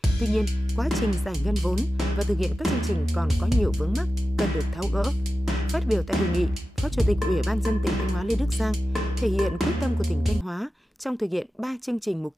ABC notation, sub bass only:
X:1
M:4/4
L:1/16
Q:"Swing 16ths" 1/4=138
K:Cm
V:1 name="Sub bass" clef=bass
C,,8- C,,3 z B,,,2 C,,2- | C,,6- C,, z E,,8 | C,,8- C,,3 z B,,,2 C,,2- | C,,6- C,, z E,,2 C,,2 z3 G,,, |
C,,8- C,,3 z B,,,2 C,,2- | C,,6- C,, z E,,8 |]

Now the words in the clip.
Tuy nhiên, quá trình giải ngân vốn và thực hiện các chương trình còn có nhiều vướng mắc cần được tháo gỡ. Phát biểu tại hội nghị, Phó Chủ tịch Ủy ban dân tỉnh Thanh Hóa Lê Đức Giang thể hiện quyết tâm của tỉnh Thanh Hóa trong thực hiện 3 chương trình mục